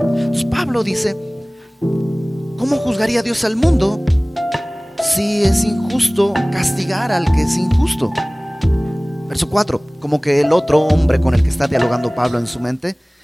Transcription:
0.00 felt piano C3 E3 A#3 D5
0.90 felt piano A4
1.81 felt piano C3 E3 A3
2.71 felt piano D5
3.63 felt piano D3 F3 C4 C5, kick, closed hi-hat
4.08 kick, closed hi-hat
4.36 felt piano F5, closed hi-hat
4.52 cross-stick, closed hi-hat
4.98 felt piano E5, closed hi-hat
5.44 felt piano G2 F3 A#3 F5, kick, closed hi-hat
5.90 closed hi-hat
6.35 felt piano C#3 F3 B3 G5, cross-stick, closed hi-hat
6.80 closed hi-hat
7.10 felt piano G#5
7.26 felt piano C3 E3 A#3 A5, kick, closed hi-hat
7.71 kick, closed hi-hat
8.12 felt piano A5, closed hi-hat
8.17 felt piano G5, cross-stick
8.61 felt piano C3 E3 A3, kick, closed hi-hat
10.44 felt piano E5
10.72 felt piano D5
10.90 fingered electric bass D2, felt piano E3 F3 C4, kick, closed hi-hat
11.35 kick, closed hi-hat, tambourine
11.64 closed hi-hat
11.75 felt piano E5
11.79 felt piano F5, cross-stick, closed hi-hat
12.25 closed hi-hat, tambourine

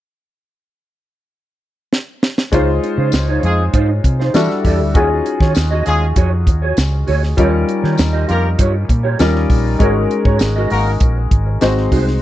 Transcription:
1.93 snare
2.23 snare
2.38 snare
2.52 fingered electric bass C#2, grand piano G#3 D#4 F4 C5 C#5, clean electric guitar D#4 F4 C5, kick, closed hi-hat
2.68 muted clean electric guitar stroke
2.83 muted clean electric guitar stroke, closed hi-hat
2.98 fingered electric bass C#3, clean electric guitar D#4 F4 C5
3.12 fingered electric bass C#2, muted clean electric guitar stroke, snare, closed hi-hat, tambourine
3.28 clean electric guitar D#4 F4 C#5
3.43 fingered electric bass F2, horn section G#3 D#4 F4 G#4, muted clean electric guitar stroke, closed hi-hat
3.58 muted clean electric guitar stroke
3.73 fingered electric bass G#2, clean electric guitar D#4 F4 C5, kick, closed hi-hat
3.89 muted clean electric guitar stroke
4.04 fingered electric bass C3, muted clean electric guitar stroke, kick, closed hi-hat
4.19 clean electric guitar D#4 F4 C5, snare
4.34 fingered electric bass E3, grand piano G3 D4 E4 F#4 A4, snare, closed hi-hat, tambourine
4.49 muted clean electric guitar stroke, snare
4.65 fingered electric bass E2, clean electric guitar G4 A4 D5, kick, open hi-hat
4.80 fingered electric bass D2, muted clean electric guitar stroke
4.94 fingered electric bass D#2, grand piano C#4 D#4 F4 F#4 G#4, clean electric guitar F#4 G#4 C#5, kick, closed hi-hat
5.10 muted clean electric guitar stroke
5.26 muted clean electric guitar stroke, closed hi-hat
5.40 fingered electric bass D#3, clean electric guitar F#4 G#4 C#5, kick, snare
5.55 fingered electric bass D#2, muted clean electric guitar stroke, snare, closed hi-hat, tambourine
5.71 clean electric guitar F#4 G#4 D#5
5.86 fingered electric bass D#2, horn section G#3 C#4 F4 G#4, muted clean electric guitar stroke, closed hi-hat
6.01 muted clean electric guitar stroke
6.16 fingered electric bass F2, clean electric guitar F#4 G#4 C#5, kick, closed hi-hat
6.32 muted clean electric guitar stroke
6.47 fingered electric bass D#2, muted clean electric guitar stroke, kick, closed hi-hat
6.62 clean electric guitar F#4 G#4 C#5
6.77 fingered electric bass C#2, snare, closed hi-hat, tambourine
6.92 muted clean electric guitar stroke
7.07 fingered electric bass D2, clean electric guitar F#4 G#4 C#5, open hi-hat
7.22 muted clean electric guitar stroke, snare
7.37 fingered electric bass D#2, grand piano G3 C#4 D#4 F4 A#4, clean electric guitar F4 G4 C#5, kick, closed hi-hat
7.53 muted clean electric guitar stroke
7.68 muted clean electric guitar stroke, closed hi-hat
7.83 fingered electric bass D#3, clean electric guitar F4 G4 C#5, snare
7.97 fingered electric bass D#2, muted clean electric guitar stroke, snare, closed hi-hat, tambourine
8.13 clean electric guitar F4 G4 D#5
8.28 fingered electric bass F2, horn section A#3 F4 G4 A#4, muted clean electric guitar stroke, closed hi-hat
8.43 muted clean electric guitar stroke
8.58 fingered electric bass G2, clean electric guitar F4 G4 C#5, kick, closed hi-hat
8.73 muted clean electric guitar stroke
8.88 fingered electric bass A#2, muted clean electric guitar stroke, kick, closed hi-hat
9.03 clean electric guitar F4 G4 C#5
9.19 fingered electric bass D#2, grand piano G3 C#4 D#4 F4 A#4, muted clean electric guitar stroke, snare, closed hi-hat, tambourine
9.34 muted clean electric guitar stroke, snare
9.50 fingered electric bass A#1, kick, open hi-hat
9.64 muted clean electric guitar stroke
9.79 fingered electric bass G#1, grand piano G#3 C#4 D#4 F#4 A#4, clean electric guitar F#4 A#4 C#5, kick, closed hi-hat
9.95 muted clean electric guitar stroke
10.10 muted clean electric guitar stroke, closed hi-hat
10.25 fingered electric bass G#2, clean electric guitar F#4 A#4 C#5, kick
10.39 fingered electric bass G#1, muted clean electric guitar stroke, snare, closed hi-hat, tambourine
10.56 clean electric guitar F#4 A#4 D#5
10.70 fingered electric bass G#1, horn section A#3 D#4 F#4 A#4, muted clean electric guitar stroke, open hi-hat
10.86 muted clean electric guitar stroke
11.00 fingered electric bass A#1, muted clean electric guitar stroke, kick, closed hi-hat
11.16 muted clean electric guitar stroke
11.31 fingered electric bass G#1, kick, closed hi-hat
11.46 muted clean electric guitar stroke
11.61 fingered electric bass G#1, grand piano G#3 C4 D#4 F#4 C5, snare, closed hi-hat, tambourine
11.76 muted clean electric guitar stroke, snare
11.91 fingered electric bass C2, clean electric guitar D#4 F#4 C5, kick, open hi-hat
12.07 muted clean electric guitar stroke, snare

